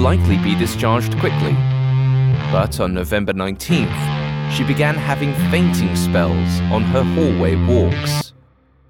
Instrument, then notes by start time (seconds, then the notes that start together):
distorted electric guitar
Already playing: F2
0.31 F2
0.64 A2
1.16 D2
1.48 C3
2.33 D2
2.59 D2
3.70 F2
3.85 D2
5.38 F2
7.91 D3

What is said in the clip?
likely be discharged quickly. But on November 19th, she began having fainting spells on her hallway walks.